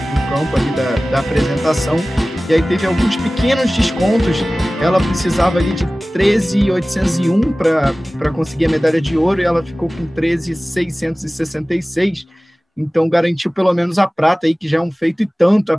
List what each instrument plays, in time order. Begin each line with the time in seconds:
Already playing: clean electric guitar C3 B3 E4, overdriven electric guitar C3 E3 G3 B3, trumpet E4, transistor combo organ G4 E5 G5 B5, analog synth lead G5
0.00 clean electric guitar G3
0.16 fingered electric bass C2, clean electric guitar C3 G3 B3 E4, kick, tambourine
0.36 clean electric guitar G3 B3 E4, open hi-hat, tambourine
0.46 fingered electric bass C2
0.55 clean electric guitar C3 G3 B3 E4, kick, snare, tambourine
0.73 fingered electric bass G2, overdriven electric guitar G3, analog synth lead E5, open hi-hat, tambourine
0.88 snare
0.95 fingered electric bass B1, clean electric guitar C3 G3 B3 E4, analog synth lead C5, kick
1.13 overdriven electric guitar G3, analog synth lead B4, open hi-hat, tambourine
1.26 fingered electric bass C2
1.36 clean electric guitar C3 G3 B3 E4, kick, snare, tambourine
1.55 fingered electric bass E2, overdriven electric guitar E3, clean electric guitar G3 B3 E4, open hi-hat
1.77 fingered electric bass C2, clean electric guitar C3 G3 B3 E4, kick, tambourine
1.96 clean electric guitar G3 B3 E4, open hi-hat, tambourine
2.06 fingered electric bass C2
2.17 clean electric guitar C3 G3 B3 E4, kick, snare, tambourine
2.36 fingered electric bass F2, clean electric guitar C3 E3 A3 C4, transistor combo organ C4 A5, trumpet F4, open hi-hat, tambourine
2.40 clean electric guitar F2
2.49 snare
2.55 clean electric guitar F2 C3 E3, fingered electric bass F2, analog synth lead B4, kick
2.60 clean electric guitar A3 C4
2.76 overdriven electric guitar A3, analog synth lead A4, open hi-hat, tambourine
2.87 fingered electric bass F2
2.98 clean electric guitar C3 E3 A3 C4, kick, snare, tambourine
3.17 fingered electric bass F2, clean electric guitar A3 C4, analog synth lead B4, open hi-hat
3.22 clean electric guitar E3
3.38 fingered electric bass F2, clean electric guitar C3 E3 A3 C4, analog synth lead E5, kick, tambourine
3.57 clean electric guitar C4, overdriven electric guitar E4, analog synth lead E5, open hi-hat, tambourine
3.61 clean electric guitar E3 A3
3.67 fingered electric bass F2
3.78 clean electric guitar F2 C3 E3 A3 C4, kick, snare, tambourine
3.97 fingered electric bass A#1, clean electric guitar A#2 F3 A3 D4, trumpet A4, analog synth lead C5, transistor combo organ D5 F5, open hi-hat, tambourine
4.11 snare
4.17 fingered electric bass A1, clean electric guitar A#2 F3 A3 D4, analog synth lead A#4, kick, snare, tambourine
4.39 overdriven electric guitar A3, analog synth lead A#4, high tom, tambourine
4.50 fingered electric bass A#1
4.56 clean electric guitar A#2 F3, analog synth lead C5, kick, tambourine
4.60 clean electric guitar A3 D4, snare
4.78 fingered electric bass D2, overdriven electric guitar D3, clean electric guitar F3 A3 D4, analog synth lead D5, mid tom, tambourine
4.97 fingered electric bass G1, clean electric guitar G2 D3 F3 C4 D4, trumpet F4, analog synth lead C5, transistor combo organ G5 C6, kick, snare, tambourine
5.10 kick
5.18 clean electric guitar F3 C4 D4, overdriven electric guitar G4, kick, tambourine
5.29 fingered electric bass G1, snare
5.38 clean electric guitar G2 D3 F3 C4 D4, kick, floor tom, tambourine
5.50 floor tom
5.60 fingered electric bass B1, overdriven electric guitar C4, kick, tambourine
5.70 floor tom
5.80 fingered electric bass C2, clean electric guitar C3, analog synth lead G4, kick
6.00 clean electric guitar C3, analog synth lead A4, closed hi-hat
6.20 fingered electric bass B1, clean electric guitar G3, analog synth lead B4, kick, snare
6.39 clean electric guitar C3, closed hi-hat
6.51 fingered electric bass C3
6.59 clean electric guitar G3, analog synth lead C5, kick
6.80 fingered electric bass C2, clean electric guitar B3, closed hi-hat
7.01 clean electric guitar C3, kick, snare
7.12 fingered electric bass C3
7.22 clean electric guitar G3, closed hi-hat
7.42 fingered electric bass C2, clean electric guitar C3, kick
7.64 clean electric guitar C3, closed hi-hat
7.84 fingered electric bass B1, clean electric guitar G3, kick, snare
8.04 clean electric guitar C3, closed hi-hat
8.14 fingered electric bass C3
8.24 clean electric guitar G3, kick
8.43 fingered electric bass C2, clean electric guitar B3, closed hi-hat
8.65 clean electric guitar C3, kick, snare
8.75 fingered electric bass C3
8.86 clean electric guitar G3, closed hi-hat
9.04 fingered electric bass C2, clean electric guitar C3 G3 B3 E4, kick, ride
9.88 snare
9.97 kick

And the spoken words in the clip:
do campo ali da, da apresentação, e aí teve alguns pequenos descontos, ela precisava ali de 13.801 para conseguir a medalha de ouro, e ela ficou com 13.666, então garantiu pelo menos a prata aí, que já é um feito e tanto, a